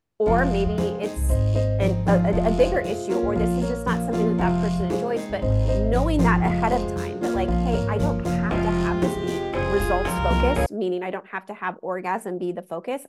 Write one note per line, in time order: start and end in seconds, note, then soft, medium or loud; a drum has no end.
0.26 0.63 F1 medium
0.26 1.02 C3 medium
0.26 1.03 F3 medium
0.26 0.69 F3 medium
0.26 1.03 G#3 medium
0.26 1.03 C4 medium
0.26 0.69 F4 medium
0.26 1.02 F4 medium
0.26 0.69 F5 medium
0.26 high conga soft
0.26 long guiro medium
0.52 high conga soft
0.65 0.90 F2 medium
0.78 1.20 G#3 medium
0.78 1.21 G#4 medium
0.78 1.21 C5 medium
0.78 high conga medium
0.78 short guiro medium
1.03 1.54 G#3 soft
1.03 1.54 C4 medium
1.03 1.54 D#4 medium
1.03 1.54 G#4 medium
1.03 high conga soft
1.03 short guiro medium
1.16 1.29 C2 medium
1.29 2.29 G#1 medium
1.29 1.51 C4 medium
1.29 1.51 C5 medium
1.29 1.51 D#5 medium
1.29 high conga soft
1.29 long guiro medium
1.55 1.97 C4 medium
1.55 1.98 C5 medium
1.55 1.98 D#5 medium
1.55 muted steel-string acoustic guitar stroke soft
1.55 high conga soft
1.80 2.06 G#3 soft
1.80 2.06 C4 soft
1.80 2.06 D#4 soft
1.80 2.05 G#4 soft
1.80 high conga medium
1.80 short guiro medium
2.06 2.49 F3 medium
2.06 2.31 G#3 soft
2.06 2.32 C4 medium
2.06 2.32 D#4 medium
2.06 2.49 F4 medium
2.06 2.32 G#4 medium
2.06 2.49 F5 medium
2.06 high conga medium
2.06 short guiro medium
2.32 2.69 F1 medium
2.32 3.08 C3 medium
2.32 3.09 F3 medium
2.32 3.09 G#3 medium
2.32 3.09 C4 medium
2.32 3.08 F4 medium
2.32 high conga soft
2.32 long guiro medium
2.58 3.00 G#3 medium
2.58 3.01 G#4 medium
2.58 3.01 C5 medium
2.58 high conga soft
2.71 2.96 F2 medium
2.84 high conga medium
2.84 short guiro medium
3.09 3.31 A#3 medium
3.09 3.60 A#3 medium
3.09 3.60 C#4 medium
3.09 3.60 F4 medium
3.09 3.31 A#4 medium
3.09 3.31 C#5 medium
3.09 high conga soft
3.09 short guiro medium
3.23 3.35 A1 medium
3.36 4.35 A#1 medium
3.36 3.57 F3 medium
3.36 3.57 F4 medium
3.36 3.57 F5 medium
3.36 high conga soft
3.36 long guiro medium
3.61 4.04 A#3 medium
3.61 4.04 A#4 medium
3.61 4.04 C#5 medium
3.61 muted steel-string acoustic guitar stroke medium
3.61 high conga soft
3.86 4.12 F3 soft
3.86 4.12 A#3 soft
3.86 4.11 C#4 soft
3.86 4.10 F4 soft
3.86 high conga medium
3.86 short guiro medium
4.11 4.34 F3 medium
4.11 4.38 A#3 soft
4.11 4.37 C#4 medium
4.11 4.37 F4 medium
4.11 4.35 F4 medium
4.11 4.35 F5 medium
4.11 high conga soft
4.11 short guiro medium
4.38 4.76 F1 medium
4.38 5.14 C3 medium
4.38 5.15 F3 medium
4.38 4.81 F3 medium
4.38 5.15 G#3 medium
4.38 5.15 C4 medium
4.38 4.81 F4 medium
4.38 5.15 F4 medium
4.38 4.82 F5 medium
4.38 high conga soft
4.38 long guiro medium
4.64 high conga soft
4.78 5.02 F2 medium
4.90 5.33 G#3 medium
4.90 5.33 G#4 medium
4.90 5.33 C5 medium
4.90 high conga medium
4.90 short guiro medium
5.15 5.66 G#3 medium
5.15 5.66 C4 medium
5.15 5.66 D#4 medium
5.15 5.66 G#4 medium
5.15 high conga soft
5.15 short guiro medium
5.29 5.41 G1 medium
5.41 6.41 G#1 medium
5.41 5.63 C4 medium
5.41 5.63 C5 medium
5.41 5.63 D#5 medium
5.41 high conga soft
5.41 long guiro medium
5.67 6.10 C4 medium
5.67 6.10 C5 medium
5.67 6.10 D#5 medium
5.67 muted steel-string acoustic guitar stroke medium
5.67 high conga soft
5.93 6.18 G#3 soft
5.93 6.18 C4 soft
5.93 6.18 D#4 soft
5.93 6.18 G#4 soft
5.93 high conga medium
5.93 short guiro medium
6.18 6.61 F3 medium
6.18 6.44 G#3 soft
6.18 6.44 C4 soft
6.18 6.44 D#4 medium
6.18 6.61 F4 medium
6.18 6.44 G#4 medium
6.18 6.62 F5 medium
6.18 high conga medium
6.18 short guiro medium
6.44 6.82 F1 medium
6.44 7.21 C3 medium
6.44 7.21 F3 medium
6.44 7.21 G#3 medium
6.44 7.21 C4 medium
6.44 7.20 F4 medium
6.44 high conga soft
6.44 long guiro medium
6.70 7.13 G#3 medium
6.70 7.13 G#4 medium
6.70 7.13 C5 medium
6.70 high conga soft
6.84 7.08 F2 medium
6.96 high conga medium
6.96 short guiro medium
7.21 7.43 A#3 medium
7.21 7.72 A#3 medium
7.21 7.72 C#4 medium
7.21 7.72 F4 medium
7.21 7.43 A#4 medium
7.21 7.43 C#5 medium
7.21 high conga soft
7.21 short guiro medium
7.35 7.47 C2 medium
7.48 7.72 A#1 medium
7.48 7.69 F3 medium
7.48 7.69 F4 medium
7.48 7.69 F5 medium
7.48 high conga soft
7.48 long guiro medium
7.73 7.97 G#1 medium
7.73 8.16 A#3 medium
7.73 8.16 A#4 medium
7.73 8.16 C#5 medium
7.73 muted steel-string acoustic guitar stroke soft
7.73 high conga soft
7.98 8.22 G1 medium
7.98 8.23 F3 soft
7.98 8.24 A#3 soft
7.98 8.24 C#4 soft
7.98 8.23 F4 soft
7.98 high conga medium
7.98 short guiro medium
8.24 8.48 F1 medium
8.24 8.46 F3 medium
8.24 8.50 A#3 soft
8.24 8.50 C#4 medium
8.24 8.49 F4 medium
8.24 8.46 F4 medium
8.24 8.47 F5 medium
8.24 short guiro medium
8.49 8.88 F1 medium
8.49 9.26 C3 medium
8.49 9.28 F3 medium
8.49 8.93 F3 medium
8.49 9.28 G#3 medium
8.49 8.99 G#3 medium
8.49 9.26 C4 medium
8.49 8.93 F4 medium
8.49 9.05 F4 medium
8.49 9.26 G4 medium
8.49 high bongo medium
8.49 high conga soft
8.49 long guiro medium
8.76 high conga soft
8.89 9.01 F1 medium
9.02 9.44 G#3 medium
9.02 9.52 C4 medium
9.02 9.54 G4 medium
9.02 high bongo medium
9.02 high conga loud
9.02 short guiro medium
9.15 9.51 F1 medium
9.27 9.78 F3 medium
9.27 9.78 G#3 medium
9.27 9.78 C4 medium
9.27 9.78 G4 medium
9.27 high conga soft
9.27 short guiro medium
9.53 9.78 F1 medium
9.53 9.75 C4 medium
9.53 10.01 C4 medium
9.53 10.08 G#4 medium
9.53 9.75 C5 medium
9.53 high bongo medium
9.53 high conga soft
9.53 long guiro medium
9.79 10.03 F1 medium
9.79 10.21 F4 medium
9.79 10.21 F5 medium
9.79 muted steel-string acoustic guitar stroke medium
9.79 high conga soft
10.05 10.29 F3 soft
10.05 10.30 G#3 soft
10.05 10.30 C4 soft
10.05 10.56 F4 medium
10.05 10.30 G4 medium
10.05 10.57 A#4 medium
10.05 high bongo medium
10.05 low bongo medium
10.05 high conga medium
10.05 short guiro medium
10.17 10.42 C2 medium
10.30 10.55 F3 medium
10.30 10.55 G#3 medium
10.30 10.66 A#3 medium
10.30 10.56 C4 medium
10.30 10.55 G4 medium
10.30 10.66 A#4 medium
10.30 high conga medium
10.30 short guiro medium
10.55 10.66 C#2 medium
10.55 10.66 C#3 medium
10.55 10.66 F3 medium
10.55 10.66 G#3 medium
10.55 10.66 C#4 medium
10.55 10.66 F4 medium
10.55 10.66 G#4 medium
10.55 10.66 A#4 medium
10.55 high bongo medium
10.55 high conga soft
10.55 long guiro medium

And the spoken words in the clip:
or maybe it's an, a, a bigger issue, or this is just not something that that person enjoys. But knowing that ahead of time, that like, hey, I don't have to have this be results focused, meaning I don't have to have orgasm be the focus.